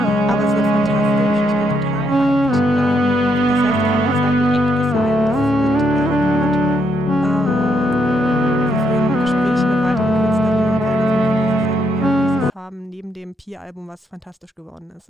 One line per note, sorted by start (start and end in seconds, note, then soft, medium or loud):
0.00 0.10 B1 medium
0.00 0.10 B2 medium
0.00 0.10 F#3 medium
0.00 2.46 C#4 medium
0.04 2.56 C#2 medium
0.04 0.46 C#3 medium
0.04 2.48 D#3 medium
0.04 2.48 F3 medium
0.04 0.30 G#3 medium
0.29 0.59 G#3 medium
0.29 0.33 A#3 medium
0.47 0.88 C#3 soft
0.57 0.61 G3 medium
0.57 0.87 G#3 medium
0.87 1.28 C#3 medium
0.87 1.80 G#3 loud
1.29 1.69 C#3 medium
1.70 2.10 C#3 medium
2.09 2.56 C#3 medium
2.09 2.52 C#4 loud
2.51 5.00 G1 medium
2.51 4.93 G2 medium
2.51 3.72 G2 medium
2.51 4.93 D3 medium
2.51 3.73 B3 loud
2.51 4.93 B3 loud
2.91 4.12 D3 medium
3.33 4.18 G3 medium
3.71 4.54 G2 medium
3.71 4.08 A3 medium
4.07 4.13 C#4 medium
4.12 5.00 D3 medium
4.12 4.96 B3 medium
4.55 5.00 G2 medium
4.94 7.46 D1 medium
4.94 7.46 D2 medium
4.94 7.45 D2 medium
4.94 7.45 A2 medium
4.94 7.45 F#3 medium
4.94 5.37 A3 medium
5.36 5.83 A2 soft
5.36 5.78 C#4 loud
5.76 6.62 D3 soft
5.76 6.08 D4 medium
6.06 6.43 D4 medium
6.06 6.10 E4 medium
6.21 6.67 F#3 soft
6.42 6.45 C#4 medium
6.42 6.77 D4 medium
6.63 7.53 D3 soft
7.04 7.53 F#3 soft
7.04 7.42 C#4 medium
7.42 7.48 C#4 medium
7.46 10.05 D1 medium
7.46 10.05 D2 medium
7.46 9.98 D3 medium
7.46 9.98 E3 medium
7.46 9.98 F#3 medium
7.46 8.74 B3 medium
7.88 8.37 A2 soft
8.32 9.13 D3 soft
8.71 9.22 F#3 soft
8.71 9.08 A3 medium
9.09 9.16 C#4 medium
9.14 10.05 D3 medium
9.14 9.98 B3 medium
9.57 10.05 F#3 medium
9.97 12.48 F#1 medium
9.97 10.80 F#2 medium
9.97 12.40 F#2 medium
9.97 12.40 C#3 medium
9.97 10.79 A3 medium
9.97 12.40 A3 medium
10.38 11.21 C#3 soft
10.80 11.60 F#2 medium
10.80 11.72 A3 medium
11.22 12.01 C#3 medium
11.61 12.48 F#2 medium
12.00 12.48 C#3 medium
12.00 12.43 C#4 medium
12.40 12.50 D1 medium
12.40 12.50 D2 medium
12.40 12.50 D3 medium
12.40 12.50 E3 medium
12.40 12.50 F#3 medium
12.40 12.50 B3 medium